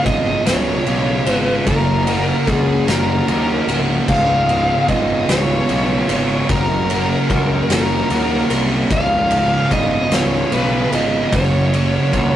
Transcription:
0.04 picked electric bass G#1, distorted electric guitar C#3 G#3 B3 F4, lead electric guitar D#5, kick, ride
0.45 picked electric bass C#1, distorted electric guitar C#3 G#3 B3 F4, lead electric guitar C#5, snare, ride
0.85 picked electric bass B1, distorted electric guitar C#3 G#3 B3 F4, ride
1.25 picked electric bass G#1, distorted electric guitar C#3 G#3 B3 F4, ride
1.31 lead electric guitar B4
1.65 picked electric bass F#1, distorted electric guitar F#2 C#3 F#3 A#3 C#4 F#4, lead electric guitar A#4, kick, ride
2.06 distorted electric guitar F#3 A#3 C#4 F#4, ride
2.46 picked electric bass C#2, distorted electric guitar F#3 A#3 C#4 F#4, kick, ride
2.52 lead electric guitar G#4
2.87 picked electric bass F#1, distorted electric guitar F#3 A#3 C#4 F#4, lead electric guitar A#4, snare, ride
3.27 picked electric bass D#2, distorted electric guitar F#3 A#3 C#4 F#4, ride
3.67 picked electric bass C#1, distorted electric guitar F#3 A#3 C#4 F#4, ride
4.07 picked electric bass C#1, distorted electric guitar C#2 G#2 C#3 G#3 B3 F4, string section B4 F5 G#5 C#6, lead electric guitar F5, kick, crash
4.47 distorted electric guitar C#3 G#3 B3 F4, ride
4.87 picked electric bass G#1, distorted electric guitar C#3 G#3 B3 F4, lead electric guitar D#5, kick, ride
5.27 picked electric bass C#1, distorted electric guitar C#3 G#3 B3 F4, lead electric guitar C#5, snare, ride
5.68 picked electric bass B1, distorted electric guitar C#3 G#3 B3 F4, ride
6.07 picked electric bass G#1, distorted electric guitar C#3 G#3 B3 F4, ride
6.47 picked electric bass F#1, distorted electric guitar F#2 C#3 F#3 A#3 C#4 F#4, string section A#4 C#5 F#5 C#6, lead electric guitar A#4, kick, ride
6.88 distorted electric guitar F#3 A#3 C#4 F#4, ride
7.28 picked electric bass C#2, distorted electric guitar F#3 A#3 C#4 F#4, kick, ride
7.68 picked electric bass F#1, distorted electric guitar F#3 A#3 C#4 F#4, snare, ride
7.73 lead electric guitar A#4
8.09 picked electric bass D#2, distorted electric guitar F#3 A#3 C#4 F#4, ride
8.49 picked electric bass C2, distorted electric guitar F#3 A#3 C#4 F#4, ride
8.89 picked electric bass C#1, distorted electric guitar C#2 G#2 C#3 G#3 B3 F4, string section G#4 F5 B5, lead electric guitar F5, kick, ride
9.30 distorted electric guitar C#3 G#3 B3 F4, ride
9.70 picked electric bass G#1, distorted electric guitar C#3 G#3 B3 F4, lead electric guitar D#5, kick, ride
10.11 picked electric bass C#1, distorted electric guitar C#3 G#3 B3 F4, lead electric guitar C#5, snare, ride
10.51 picked electric bass B1, distorted electric guitar C#3 G#3 B3 F4, lead electric guitar B4, ride
10.91 picked electric bass G#1, distorted electric guitar C#3 G#3 B3 F4, lead electric guitar D#5, ride
11.31 picked electric bass F#1, distorted electric guitar F#2 C#3 F#3 A#3 C#4 F#4, string section A#4 F#5 C#6, lead electric guitar C#5, kick, ride
11.72 distorted electric guitar F#3 A#3 C#4 F#4, ride
12.12 picked electric bass C#2, distorted electric guitar F#3 A#3 C#4 F#4, kick, ride

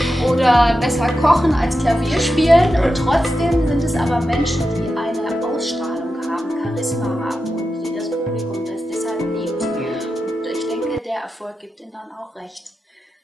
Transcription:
Already playing: singing bowl D5
0.01 fretless electric bass F1, native american-style wooden flute C4, cross-stick, cabasa
0.16 high conga
0.27 fretless electric bass F2, kalimba E4, low conga, cabasa
0.43 high conga, cabasa
0.55 fretless electric bass D2, native american-style wooden flute B3, kalimba E4, kick, cabasa
0.70 kalimba G#4
0.81 native american-style wooden flute C4, kalimba B4, low conga, cabasa
0.96 fretless electric bass D2, kalimba B3, native american-style wooden flute D4, cabasa
1.08 cross-stick, cabasa
1.24 kalimba E4
1.35 fretless electric bass D2, native american-style wooden flute B3, high conga, cabasa
1.51 kick, cabasa
1.63 native american-style wooden flute C4, kalimba E4, cabasa
1.77 fretless electric bass A1, muted conga
1.90 kalimba E4, cabasa
2.05 kalimba G#4, muted conga, high conga, cabasa
2.16 fretless electric bass D2, native american-style wooden flute D4, kalimba B4, cross-stick, cabasa
2.32 kalimba B3
2.44 fretless electric bass A1, native american-style wooden flute B3, cabasa
2.59 native american-style wooden flute C4, kalimba E4, mid tom, muted conga, high conga, cabasa
2.71 fretless electric bass A1, kick, cabasa
2.85 cross-stick, mid tom
2.98 kalimba E4, muted conga, low conga, cabasa
3.13 fretless electric bass A1, kick, muted conga, cabasa
3.25 kalimba E4, cross-stick, cabasa
3.40 kalimba G#4
3.52 fretless electric bass A1, kalimba B4, kick, high conga, cabasa
3.67 kalimba B3, low conga, cabasa
3.79 cabasa
3.94 fretless electric bass E2, kalimba E4, mid tom
4.06 kalimba E4, high conga, cabasa
4.21 high conga, cabasa
4.33 fretless electric bass E1, kalimba G#4, cross-stick, cabasa
4.49 high conga
4.60 fretless electric bass A1, native american-style wooden flute B4, kalimba E5, muted conga, low conga, cabasa
4.64 native american-style wooden flute A4
4.75 kalimba E4, high conga, cabasa
4.87 synth stab G#3 B3 E4 B4, kalimba E4, native american-style wooden flute G#4, singing bowl E5, cabasa
5.14 kalimba E4, native american-style wooden flute A4, cabasa
5.29 synth stab G#3 B3 E4 E5, kalimba G#4, cabasa
5.41 kalimba B4, cabasa
5.56 kalimba B3
5.69 native american-style wooden flute B3, cabasa
5.84 kalimba E4, cabasa
5.96 native american-style wooden flute D4, cabasa
6.00 native american-style wooden flute C4
6.22 kalimba E4, cabasa
6.38 native american-style wooden flute E4, cabasa
6.42 native american-style wooden flute D4
6.50 kalimba E4, cabasa
6.65 kalimba G#4, mid tom
6.77 native american-style wooden flute D4, kalimba B4, cabasa
6.81 native american-style wooden flute C4
6.92 kalimba B3, mid tom, cabasa
7.02 synth stab A3 C4 F4 C5, cabasa
7.19 kalimba E4
7.31 cabasa
7.44 synth stab F3 A3, cabasa
7.58 kalimba E4, cabasa
7.85 kalimba E4, cabasa
8.00 kalimba G#4, cabasa
8.12 kalimba B4, cabasa
8.26 kalimba B3, mid tom
8.39 cabasa
8.54 kalimba E4, cabasa
8.66 cabasa
8.93 kalimba E4, native american-style wooden flute A4, cabasa
9.08 cabasa
9.19 synth stab F3 A3 D4 C5, kalimba E4, cabasa
9.34 kalimba G#4
9.46 native american-style wooden flute G#4, kalimba B4, cabasa
9.61 synth stab A3 D4 F4 E5, kalimba B3, cabasa
9.74 cabasa
9.89 kalimba E4
9.94 native american-style wooden flute B3
10.01 native american-style wooden flute A4, cabasa
10.16 cabasa
10.28 kalimba E4, cabasa
10.55 kalimba E4, cabasa
10.70 kalimba G#4, cabasa
10.82 native american-style wooden flute D4, kalimba B4, cabasa

